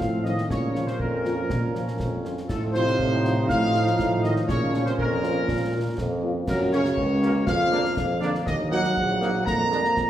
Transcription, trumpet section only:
0.00 0.25 F5 loud
0.25 0.48 D#5 medium
0.50 0.85 C#5 loud
0.87 0.99 C5 medium
1.01 2.21 A#4 medium
2.50 2.61 A4 loud
2.74 3.45 C5 loud
3.49 4.20 F5 loud
4.22 4.34 D#5 loud
4.47 4.83 C#5 loud
4.86 4.92 C5 loud
4.99 6.19 A#4 loud
6.47 6.59 A#4 loud
6.73 7.44 C#5 loud
7.47 8.18 F5 loud
8.21 8.32 D5 medium
8.46 8.57 D#5 loud
8.71 9.42 F#5 loud
9.45 10.10 A#5 loud

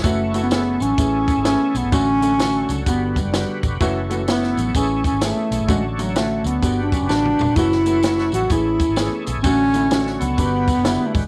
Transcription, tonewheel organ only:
0.03 1.90 E4 medium
0.03 0.97 F#4 medium
0.03 2.83 A4 medium
0.03 0.97 C#5 medium
0.98 1.91 G#4 medium
0.98 2.85 C#5 medium
1.91 3.78 D3 medium
1.91 4.71 F#4 medium
2.86 3.79 G4 medium
2.86 3.80 B4 medium
3.80 5.67 E4 medium
3.80 6.60 A4 medium
3.80 6.60 C#5 medium
4.73 5.67 G#4 medium
5.68 7.55 D4 medium
5.68 6.61 F#4 medium
6.62 8.49 F#4 medium
6.62 7.56 G4 medium
6.62 7.56 B4 medium
7.57 9.43 E4 medium
7.57 9.42 A4 medium
7.57 9.43 C#5 medium
8.51 9.43 G#4 medium
9.45 11.28 D3 medium
9.45 11.28 F#4 medium
9.45 10.38 A4 medium
9.45 10.38 C#5 medium
10.39 11.28 G4 medium
10.39 11.28 B4 medium

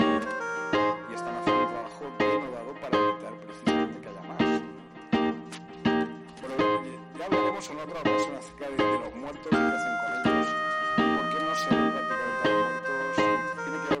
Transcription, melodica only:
0.00 0.18 C#5 loud
0.19 0.24 C#5 medium
0.25 0.39 C5 medium
0.40 0.76 A#4 medium
0.77 0.93 G#4 medium
1.14 1.81 F4 medium
9.54 10.22 F5 loud
10.27 12.15 D#5 loud
12.10 12.79 C5 loud
12.84 13.52 C5 medium
13.57 13.90 A#4 medium

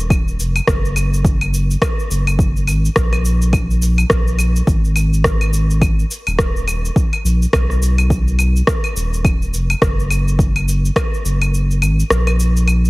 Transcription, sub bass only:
0.00 0.40 D#1 loud
0.39 0.60 F1 loud
0.68 1.76 F#1 loud
2.10 2.69 F#1 medium
2.68 2.89 G#1 medium
2.96 4.04 A#1 loud
4.10 4.61 A#1 medium
4.67 6.04 G#1 loud
6.27 6.90 D#1 loud
7.24 7.46 A#1 medium
7.53 8.62 B1 loud
8.96 9.55 D#1 loud
9.53 9.74 F1 medium
9.82 10.90 F#1 loud
11.25 11.83 F#1 medium
11.82 12.03 G#1 loud
12.10 12.90 A#1 loud

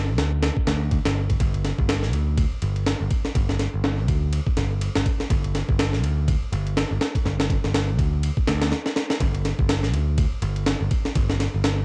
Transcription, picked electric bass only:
0.00 0.18 G1 medium
0.18 0.49 D2 medium
0.67 0.98 D2 medium
1.05 1.34 G1 loud
1.40 1.71 G1 loud
1.78 2.13 G1 medium
2.13 2.44 D2 medium
2.62 2.93 G1 medium
3.00 3.07 G1 medium
3.35 3.66 G1 loud
3.74 4.08 G1 medium
4.08 4.39 D2 medium
4.57 4.88 G1 medium
4.96 5.03 G1 medium
5.30 5.61 G1 loud
5.69 6.03 G1 medium
6.03 6.34 D2 medium
6.52 6.83 G1 medium
6.91 6.98 G1 medium
7.25 7.56 G1 loud
7.64 7.99 G1 medium
7.99 8.30 D2 medium
8.48 8.72 D2 medium
9.21 9.51 G1 loud
9.59 9.94 G1 medium
9.94 10.24 D2 medium
10.42 10.73 G1 medium
10.81 10.88 G1 medium
11.15 11.46 G1 loud
11.54 11.85 G1 medium

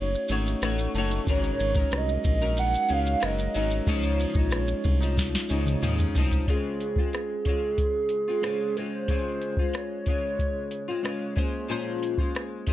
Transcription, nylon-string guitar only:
0.00 0.29 D#4 soft
0.00 0.30 F#4 medium
0.00 0.29 C#5 medium
0.29 0.62 A3 medium
0.29 0.62 D#4 medium
0.29 0.63 F#4 medium
0.29 0.63 C#5 medium
0.63 0.94 A3 medium
0.63 0.95 D#4 medium
0.63 0.95 F#4 medium
0.63 0.96 C#5 medium
0.95 1.27 A3 medium
0.95 1.28 D#4 medium
0.95 1.28 F#4 medium
0.95 1.29 C#5 medium
1.28 1.76 G#2 medium
1.28 1.77 C#3 medium
1.28 1.77 F#3 medium
1.28 1.77 C#4 loud
1.28 1.76 D#4 medium
1.28 1.75 A#4 loud
1.76 2.42 F#3 medium
1.76 2.42 C#4 medium
1.76 2.42 D#4 medium
1.76 2.40 A#4 medium
2.42 2.88 F#3 soft
2.42 2.89 C#4 medium
2.42 2.89 D#4 medium
2.42 2.90 A#4 medium
2.89 3.19 F#3 medium
2.89 3.19 C#4 medium
2.89 3.21 D#4 medium
2.89 3.22 A#4 medium
3.20 3.53 F#3 medium
3.20 3.54 C#4 medium
3.20 3.54 D#4 medium
3.20 3.55 A#4 medium
3.54 3.87 F#3 medium
3.54 3.87 C#4 medium
3.54 3.88 D#4 medium
3.54 3.88 A#4 medium
3.87 4.36 C#3 medium
3.87 4.36 F3 medium
3.87 4.34 D#4 loud
4.35 5.02 F3 medium
4.35 4.99 D#4 medium
5.00 5.50 F3 medium
5.00 5.49 D#4 medium
5.50 5.81 C#3 medium
5.50 5.82 F3 medium
5.50 5.83 D#4 medium
5.82 6.15 C#3 medium
5.82 6.15 F3 medium
5.82 6.16 C4 medium
5.82 6.16 D#4 medium
6.17 6.48 F3 medium
6.17 6.48 C4 medium
6.17 6.49 D#4 medium
6.48 6.97 C#3 medium
6.48 6.97 G#3 medium
6.48 6.97 C4 medium
6.48 6.97 F4 medium
6.98 7.45 G#3 soft
6.98 7.47 C4 soft
6.98 7.46 F4 soft
7.46 8.27 C#3 medium
7.46 8.30 G#3 medium
7.46 8.29 C4 medium
7.46 8.27 F4 medium
8.28 8.44 G#3 soft
8.28 8.44 C4 soft
8.28 8.44 F4 medium
8.43 8.76 C#3 medium
8.43 8.76 G#3 medium
8.43 8.77 C4 medium
8.43 8.77 F4 medium
8.77 9.08 C#3 soft
8.77 9.08 G#3 medium
8.77 9.10 C4 medium
8.77 9.09 F4 medium
9.09 9.57 C#3 medium
9.09 9.58 G#3 medium
9.09 9.58 C4 medium
9.09 9.58 F4 medium
9.59 10.06 G#3 soft
9.59 10.07 F4 medium
10.07 10.88 C#3 medium
10.07 10.90 G#3 medium
10.07 10.88 F4 medium
10.88 11.03 G#3 soft
10.88 11.05 C4 medium
10.88 11.04 F4 medium
11.03 11.36 C#3 medium
11.03 11.34 G#3 medium
11.03 11.36 F4 medium
11.36 11.69 G#3 medium
11.36 11.68 C#4 medium
11.36 11.69 F4 medium
11.36 11.70 C5 medium
11.68 12.18 A#2 medium
11.68 12.18 F3 medium
11.68 12.19 G#3 medium
11.68 12.18 C#4 medium
11.68 12.19 F4 medium
11.68 12.17 C5 loud
12.18 12.66 G#3 medium
12.18 12.66 C#4 soft
12.18 12.67 F4 medium
12.18 12.67 C5 medium
12.67 12.72 G#3 medium
12.67 12.72 C#4 medium
12.67 12.72 F4 medium

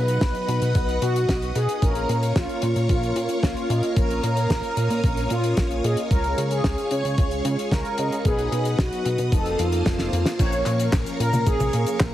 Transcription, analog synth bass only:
0.00 0.18 B2 medium
0.22 0.33 B1 loud
0.48 0.60 B2 loud
0.62 0.74 B2 medium
0.75 0.99 B1 loud
1.02 1.26 B2 medium
1.29 1.52 B1 medium
1.55 1.67 B2 medium
1.82 2.06 A#1 loud
2.09 2.33 A#2 medium
2.36 2.48 A#1 loud
2.63 2.74 A#2 loud
2.76 2.88 A#2 medium
2.89 3.13 A#1 loud
3.16 3.28 A#2 loud
3.43 3.55 A#1 medium
3.70 3.82 A#2 loud
3.97 4.20 A#1 loud
4.23 4.47 A#2 medium
4.50 4.62 A#1 loud
4.77 4.89 A#2 loud
4.90 5.02 A#2 medium
5.04 5.27 A#1 loud
5.31 5.54 A#2 medium
5.57 5.81 A#1 medium
5.84 5.96 A#2 medium
6.11 6.34 C#2 loud
6.38 6.61 C#3 medium
6.64 6.76 C#2 loud
6.91 7.03 C#3 loud
7.05 7.16 C#3 medium
7.18 7.42 C#2 loud
7.45 7.57 C#3 loud
7.72 7.83 C#2 medium
7.98 8.10 C#3 loud
8.25 8.49 B1 loud
8.52 8.76 B2 medium
8.79 8.90 B1 medium
9.05 9.17 B2 loud
9.19 9.31 B2 medium
9.32 9.56 F1 loud
9.59 9.83 F2 medium
9.86 10.09 F1 medium
10.13 10.24 F2 medium
10.39 10.63 A#1 loud
10.66 10.90 A#2 medium
10.93 11.05 A#1 loud
11.20 11.32 A#2 loud
11.33 11.45 A#2 medium
11.47 11.70 A#1 loud
11.73 11.85 A#2 loud
12.00 12.12 A#1 medium

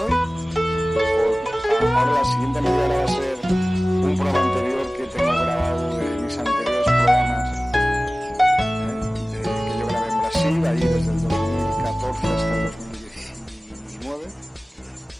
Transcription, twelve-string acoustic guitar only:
2.66 3.07 F#4 medium
3.08 3.17 G#4 medium
3.43 3.49 F4 medium
3.49 4.07 F#4 medium
9.44 9.89 G#4 medium
9.89 10.34 A4 medium
10.35 10.48 C#5 loud
10.81 10.95 B4 medium
11.30 12.20 A4 medium
12.24 12.66 C#5 medium

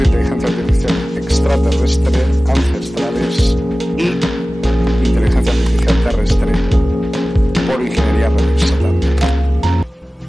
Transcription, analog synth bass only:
0.05 0.25 C#2 medium
1.30 2.73 C#2 medium
3.39 3.58 A#1 medium
4.64 6.07 A#1 medium
6.11 6.68 F1 medium
6.72 6.91 C#2 medium
7.97 8.79 C#2 medium
8.80 9.00 F2 medium
9.02 9.60 C#2 medium
9.64 9.83 F2 medium

